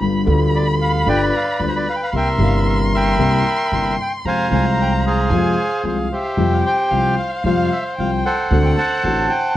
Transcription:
0.00 grand piano G1 G2 D3 G3 B3 F4, upright bass G1, violin B5
0.26 grand piano D2 D3 G3 B3 F4, upright bass D2
0.55 bandoneon D5
0.82 bandoneon F5
1.06 upright bass G1, grand piano G1 G2 D3 G3 B3 F4, bandoneon B4 D5 G5
1.37 bandoneon F5
1.59 upright bass D2, grand piano D2 D3 G3 B3 F4, bandoneon D5
1.67 bandoneon C5
1.76 bandoneon D5
1.90 bandoneon F5
1.96 bandoneon G5
2.03 bandoneon F5
2.13 upright bass C2, grand piano C2 C3 G3 A#3 E4, bandoneon A#4 E5, violin C6
2.17 bandoneon G5
2.38 upright bass G1, grand piano G1 G2 C3 G3 A#3 E4
2.43 bandoneon F5
2.69 bandoneon E5
2.94 bandoneon A#4 E5 G5
3.18 upright bass C2, grand piano C2 C3 G3 A#3 E4
3.72 upright bass G1, grand piano G1 G2 C3 G3 A#3 E4
4.01 bandoneon G5
4.25 upright bass F2, grand piano F2 C3 F3 G#3 F4, bandoneon C5 F5 G#5, violin A#5
4.51 upright bass C2, grand piano C2 C3 F3 G#3 F4, bandoneon G#5
4.81 bandoneon G5
5.06 bandoneon G#4 C5 F5
5.30 upright bass F2, grand piano F2 C3 F3 G#3 F4, violin G#5
5.84 upright bass C2, grand piano C2 C3 F3 G#3 F4, bandoneon C5, violin F5
6.12 bandoneon G4 C5 E5
6.37 upright bass F2, grand piano F2 C3 F3 G3 F4, violin G5
6.53 bandoneon F5
6.66 bandoneon C5 G5
6.91 upright bass C2, grand piano C2 C3 F3 G3 F4, violin F5
7.19 bandoneon F5
7.44 upright bass F2, grand piano F2 C3 F3 G3 F4, bandoneon C5 F5
7.72 bandoneon E5
7.97 upright bass C2, grand piano C2 C3 F3 G3 F4, bandoneon F5, violin G5
8.25 bandoneon A4 C5 F#5
8.51 upright bass D2, grand piano D2 D3 A3 C4 F#4, violin F#5
8.65 bandoneon G5
8.77 bandoneon C5 F#5 A5
9.03 upright bass A1, grand piano A1 A2 D3 A3 C4 F#4, violin A5
9.29 bandoneon G5

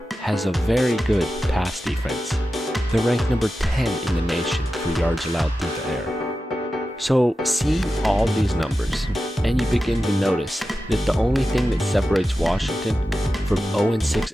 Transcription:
0.11 cross-stick
0.33 grand piano C#4 E4 G#4 A4 B4
0.55 grand piano B3 D4 F#4 G4 A4, kick, clap, closed hi-hat
0.77 grand piano B3 D4 F#4 G4 A4, open hi-hat
0.91 grand piano B3 D4 F#4 G4 A4, closed hi-hat
0.99 kick, cross-stick, clap, closed hi-hat
1.13 closed hi-hat
1.21 grand piano B3 D4 F#4 G4 A4, open hi-hat
1.43 grand piano B3 D4 F#4 G4 A4, kick, clap, closed hi-hat
1.65 open hi-hat
1.87 kick, cross-stick, clap
2.09 grand piano B3 D4 F#4 G4 A4, open hi-hat
2.31 grand piano B3 D4 F#4 G4 A4, kick, clap, closed hi-hat
2.53 grand piano B3 D4 F#4 G4 A4, open hi-hat
2.67 grand piano B3 D4 F#4 G4 A4, closed hi-hat
2.75 kick, cross-stick, clap, closed hi-hat
2.89 closed hi-hat
2.97 grand piano B3 D4 F#4 G4 A4, open hi-hat
3.19 grand piano B3 D4 F#4 G4 A4, kick, clap, closed hi-hat
3.41 open hi-hat
3.64 kick, cross-stick, clap
3.86 grand piano B3 D4 F#4 G4 A4, open hi-hat
4.08 grand piano B3 D4 F#4 G4 A4, kick, clap, closed hi-hat
4.30 grand piano B3 D4 F#4 G4 A4, clap, open hi-hat
4.44 grand piano B3 D4 F#4 G4 A4, closed hi-hat
4.52 kick, clap, closed hi-hat
4.66 closed hi-hat
4.74 grand piano B3 D4 F#4 G4 A4, clap, open hi-hat
4.96 grand piano B3 D4 F#4 G4 A4, kick, clap, closed hi-hat
5.18 clap, open hi-hat
5.40 kick, clap
5.62 grand piano B3 D4 F#4 G4 A4, clap, open hi-hat
5.84 grand piano B3 D4 F#4 G4 A4
6.06 grand piano B3 D4 F#4 G4 A4
6.20 grand piano B3 D4 F#4 G4 A4
6.50 grand piano B3 D4 F#4 G4 A4
6.73 grand piano B3 D4 F#4 G4 A4
7.39 grand piano B3 D4 F#4 G4 A4
7.61 wobble bass G1, grand piano B3 D4 F#4 G4 A4, kick, closed hi-hat, crash
7.83 grand piano B3 D4 F#4 G4 A4, finger snap, open hi-hat
7.97 grand piano B3 D4 F#4 G4 A4, closed hi-hat
8.05 finger snap, cross-stick, closed hi-hat
8.19 closed hi-hat
8.27 wobble bass G2, grand piano B3 D4 F#4 G4 A4, open hi-hat
8.41 kick
8.49 wobble bass D2, grand piano B3 D4 F#4 G4 A4, closed hi-hat
8.63 finger snap
8.71 kick, open hi-hat
8.85 wobble bass D1
8.93 cross-stick, closed hi-hat
9.07 wobble bass G1
9.15 grand piano B3 D4 F#4 G4 A4, open hi-hat
9.37 wobble bass G1, grand piano B3 D4 F#4 G4 A4, kick, closed hi-hat
9.59 grand piano B3 D4 F#4 G4 A4, finger snap, open hi-hat
9.73 grand piano B3 D4 F#4 G4 A4, kick, closed hi-hat
9.81 finger snap, cross-stick, closed hi-hat
9.95 closed hi-hat
10.03 wobble bass G2, grand piano B3 D4 F#4 G4 A4, open hi-hat
10.25 grand piano B3 D4 F#4 G4 A4, closed hi-hat
10.47 open hi-hat
10.61 finger snap, cross-stick
10.70 cross-stick, closed hi-hat
10.92 wobble bass G1, grand piano B3 D4 F#4 G4 A4, open hi-hat
11.14 wobble bass G1, grand piano B3 D4 F#4 G4 A4, kick, closed hi-hat
11.36 grand piano B3 D4 F#4 G4 A4, finger snap, open hi-hat
11.50 grand piano B3 D4 F#4 G4 A4, closed hi-hat
11.58 finger snap, cross-stick, closed hi-hat
11.72 closed hi-hat
11.80 wobble bass G2, grand piano B3 D4 F#4 G4 A4, open hi-hat
11.94 kick
12.02 wobble bass D2, grand piano B3 D4 F#4 G4 A4, closed hi-hat
12.16 finger snap
12.24 kick, open hi-hat
12.38 wobble bass D1
12.46 cross-stick
12.60 wobble bass G1
12.68 grand piano B3 D4 F#4 G4 A4, open hi-hat
12.90 wobble bass G1, grand piano B3 D4 F#4 G4 A4, kick, closed hi-hat
13.12 grand piano B3 D4 F#4 G4 A4, finger snap, open hi-hat
13.26 grand piano B3 D4 F#4 G4 A4, kick, closed hi-hat
13.34 finger snap, cross-stick, closed hi-hat
13.48 closed hi-hat
13.56 wobble bass G2, grand piano B3 D4 F#4 G4 A4, open hi-hat
13.78 grand piano B3 D4 F#4 G4 A4, closed hi-hat
14.00 wobble bass D2, open hi-hat
14.14 wobble bass D1, grand piano B3 D4 F#4 G4 A4, finger snap, cross-stick
14.22 cross-stick, closed hi-hat

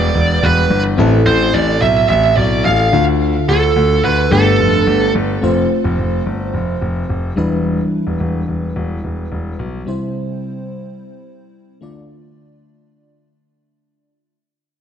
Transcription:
Already playing: fm electric piano E3 G3 B3 D4 E4 B4, lead electric guitar D5
0.15 grand piano E1
0.43 grand piano E1, lead electric guitar B4
0.70 grand piano G1
0.97 grand piano A1, fm electric piano A2 C4 E4 A4
1.26 grand piano A1, lead electric guitar C5
1.54 grand piano A1, lead electric guitar D5
1.82 grand piano B1, lead electric guitar E5
2.09 grand piano A1, lead electric guitar E5
2.37 grand piano B1, lead electric guitar D5
2.65 grand piano A1, lead electric guitar F5
2.92 grand piano D2, fm electric piano D3 D4 F4 A4
3.48 grand piano D2, lead electric guitar A4
3.76 grand piano D2
4.04 grand piano D2, lead electric guitar B4
4.30 grand piano G1, fm electric piano G2 A3 B3 D4 G4 B4, lead electric guitar A4
4.60 grand piano F1
4.87 grand piano G1
5.15 grand piano G1
5.42 grand piano F1, fm electric piano A3 C4 F4 C5
5.84 grand piano F1
5.98 grand piano F1
6.26 grand piano G1
6.54 grand piano F1
6.82 grand piano F1
7.09 grand piano F1
7.36 grand piano E1, fm electric piano E3 G3 D4 E4 B4
8.07 grand piano E1
8.20 grand piano E1
8.48 grand piano E1
8.76 grand piano E1
9.04 grand piano E1
9.32 grand piano E1
9.59 grand piano B1
9.86 fm electric piano C3 G3 C4 E4 C5
11.81 fm electric piano D3 A3 D4 F4 D5

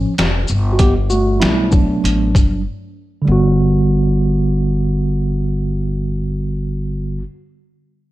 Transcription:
Already playing: tine electric piano F3 C#4
0.05 muted upright bass stroke
0.18 upright bass F1, snare, closed hi-hat
0.48 upright bass G1, shaker
0.73 tine electric piano F#4
0.79 tine electric piano B3 G4, kick, closed hi-hat
1.10 tine electric piano A3 F#4, shaker
1.40 upright bass B1, tine electric piano F#3 G3 A3 B3 E4, snare, closed hi-hat
1.71 tine electric piano F#3 D4, kick, shaker
2.04 upright bass A1, closed hi-hat
2.35 upright bass G1, kick, closed hi-hat, shaker
3.22 tine electric piano D3 G3
3.27 upright bass G1, tine electric piano B3
3.32 tine electric piano F#4

